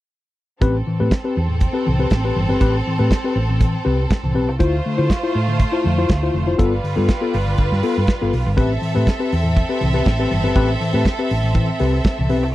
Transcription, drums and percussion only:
0.62 kick loud
0.62 closed hi-hat medium
1.11 kick medium
1.11 snare loud
1.11 closed hi-hat medium
1.60 kick loud
1.60 closed hi-hat medium
2.10 kick medium
2.10 snare loud
2.10 closed hi-hat medium
2.61 kick loud
2.61 closed hi-hat medium
3.11 kick medium
3.11 snare loud
3.11 closed hi-hat medium
3.60 kick loud
3.60 closed hi-hat medium
4.10 kick loud
4.10 snare loud
4.10 closed hi-hat medium
4.60 kick loud
4.60 closed hi-hat medium
5.10 kick medium
5.10 snare loud
5.10 closed hi-hat medium
5.59 kick loud
5.59 closed hi-hat medium
6.09 kick loud
6.09 snare loud
6.09 closed hi-hat medium
6.59 kick loud
6.59 closed hi-hat medium
6.85 open hi-hat medium
7.09 kick loud
7.09 snare loud
7.09 closed hi-hat medium
7.34 open hi-hat medium
7.58 kick loud
7.58 closed hi-hat medium
7.73 snare soft
7.83 open hi-hat medium
8.07 kick loud
8.07 snare loud
8.07 closed hi-hat medium
8.33 open hi-hat medium
8.57 kick loud
8.57 closed hi-hat medium
8.83 open hi-hat medium
9.07 kick loud
9.07 snare loud
9.07 closed hi-hat medium
9.32 open hi-hat medium
9.57 kick loud
9.57 closed hi-hat medium
9.81 open hi-hat medium
10.06 kick loud
10.06 snare loud
10.06 closed hi-hat medium
10.31 open hi-hat medium
10.56 kick loud
10.56 closed hi-hat medium
10.81 open hi-hat medium
11.05 kick medium
11.05 snare loud
11.05 closed hi-hat medium
11.30 open hi-hat medium
11.54 kick loud
11.54 closed hi-hat medium
11.79 open hi-hat medium
12.04 kick loud
12.04 snare loud
12.04 closed hi-hat medium
12.30 open hi-hat medium

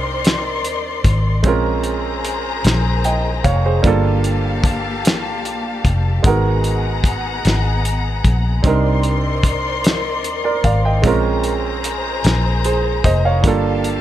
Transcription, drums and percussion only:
0.25 snare loud
0.25 closed hi-hat medium
0.64 closed hi-hat medium
1.04 kick medium
1.04 closed hi-hat medium
1.44 kick loud
1.44 closed hi-hat medium
1.83 closed hi-hat medium
2.25 closed hi-hat medium
2.64 snare loud
2.64 closed hi-hat medium
3.04 closed hi-hat soft
3.44 kick medium
3.44 closed hi-hat medium
3.84 kick loud
3.84 closed hi-hat medium
4.24 closed hi-hat soft
4.64 kick loud
4.64 closed hi-hat medium
5.05 snare loud
5.05 closed hi-hat medium
5.45 closed hi-hat medium
5.85 kick medium
5.85 closed hi-hat medium
6.24 kick loud
6.24 closed hi-hat medium
6.64 closed hi-hat soft
7.04 kick loud
7.04 closed hi-hat medium
7.45 snare loud
7.45 closed hi-hat medium
7.85 closed hi-hat medium
8.24 kick medium
8.24 closed hi-hat medium
8.64 kick loud
8.64 closed hi-hat medium
9.03 closed hi-hat soft
9.43 kick loud
9.43 closed hi-hat medium
9.84 snare loud
9.84 closed hi-hat medium
10.24 closed hi-hat medium
10.64 kick medium
10.64 closed hi-hat medium
11.04 kick loud
11.04 closed hi-hat medium
11.44 closed hi-hat medium
11.84 closed hi-hat medium
12.24 snare loud
12.24 closed hi-hat medium
12.64 closed hi-hat medium
13.04 kick medium
13.04 closed hi-hat medium
13.44 kick loud
13.44 closed hi-hat medium
13.84 closed hi-hat soft

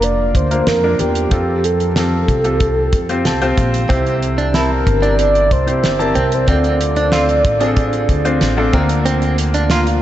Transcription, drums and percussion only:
0.02 closed hi-hat medium
0.35 kick medium
0.35 closed hi-hat medium
0.51 closed hi-hat medium
0.67 snare medium
0.67 closed hi-hat medium
0.99 closed hi-hat medium
1.15 closed hi-hat medium
1.31 kick loud
1.31 closed hi-hat medium
1.64 closed hi-hat medium
1.80 closed hi-hat soft
1.96 snare loud
1.96 closed hi-hat medium
2.28 kick medium
2.28 closed hi-hat medium
2.44 closed hi-hat soft
2.60 kick medium
2.60 closed hi-hat medium
2.93 kick medium
2.93 closed hi-hat medium
3.09 closed hi-hat soft
3.25 snare medium
3.25 closed hi-hat medium
3.42 closed hi-hat soft
3.58 kick medium
3.58 closed hi-hat medium
3.74 closed hi-hat medium
3.90 kick loud
3.90 closed hi-hat medium
4.06 closed hi-hat soft
4.22 closed hi-hat medium
4.38 closed hi-hat soft
4.54 snare loud
4.54 closed hi-hat medium
4.87 kick medium
4.87 closed hi-hat medium
5.03 closed hi-hat soft
5.19 closed hi-hat medium
5.35 closed hi-hat soft
5.51 kick medium
5.51 closed hi-hat medium
5.68 closed hi-hat soft
5.84 snare medium
5.84 closed hi-hat medium
6.00 closed hi-hat soft
6.15 closed hi-hat medium
6.32 closed hi-hat medium
6.48 kick medium
6.48 closed hi-hat medium
6.64 closed hi-hat soft
6.81 closed hi-hat medium
6.96 closed hi-hat soft
7.12 snare loud
7.12 closed hi-hat medium
7.29 closed hi-hat soft
7.45 kick loud
7.45 closed hi-hat medium
7.61 closed hi-hat soft
7.76 kick medium
7.76 closed hi-hat medium
7.93 closed hi-hat soft
8.09 kick medium
8.09 closed hi-hat medium
8.25 closed hi-hat soft
8.41 snare medium
8.41 closed hi-hat medium
8.73 kick loud
8.73 closed hi-hat medium
8.89 closed hi-hat medium
9.06 closed hi-hat medium
9.22 closed hi-hat soft
9.38 closed hi-hat medium
9.54 closed hi-hat soft
9.70 snare loud
9.70 closed hi-hat medium
9.87 closed hi-hat soft

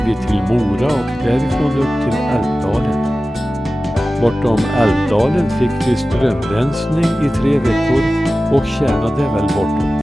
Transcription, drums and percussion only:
0.16 shaker soft
0.28 kick medium
0.28 shaker medium
0.46 shaker soft
0.59 shaker soft
0.78 shaker soft
0.89 cross-stick loud
0.89 tambourine medium
0.89 shaker medium
1.09 shaker soft
1.39 shaker soft
1.51 kick loud
1.51 shaker medium
1.71 shaker medium
1.82 shaker medium
2.01 shaker soft
2.11 tambourine medium
2.11 shaker medium
2.31 shaker soft
2.43 shaker soft
2.61 shaker soft
2.73 kick medium
2.73 shaker medium
2.92 shaker soft
3.05 shaker soft
3.24 shaker medium
3.35 tambourine medium
3.35 shaker medium
3.54 shaker soft
3.65 snare medium
3.65 shaker medium
3.84 snare medium
3.84 shaker soft
3.97 kick loud
3.97 crash medium
3.97 shaker medium
4.15 shaker medium
4.46 shaker medium
4.57 snare loud
4.57 tambourine medium
4.57 shaker medium
4.77 shaker soft
4.89 kick medium
4.89 shaker soft
5.08 shaker soft
5.19 kick medium
5.19 shaker medium
5.38 shaker medium
5.51 shaker soft
5.70 shaker medium
5.80 snare loud
5.80 tambourine medium
5.80 shaker medium
6.00 shaker soft
6.11 kick loud
6.30 shaker soft
6.42 shaker medium
6.61 shaker medium
6.92 shaker medium
7.03 snare loud
7.03 tambourine medium
7.03 shaker medium
7.23 shaker soft
7.34 kick medium
7.34 shaker soft
7.52 shaker soft
7.65 kick medium
7.65 shaker medium
7.83 shaker soft
7.96 kick medium
7.96 shaker medium
8.15 shaker medium
8.25 snare loud
8.25 tambourine medium
8.25 shaker medium
8.45 shaker soft
8.57 kick medium
8.75 shaker medium
8.88 kick loud
8.88 shaker medium
9.07 shaker medium
9.38 shaker medium
9.48 snare loud
9.48 tambourine medium
9.48 shaker medium
9.69 shaker soft
9.80 kick medium
9.80 shaker soft

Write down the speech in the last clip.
vi till Mora och därifrån upp till Älvdalen. Bortom Älvdalen fick vi strömrensning i tre veckor och tjänade väl bortåt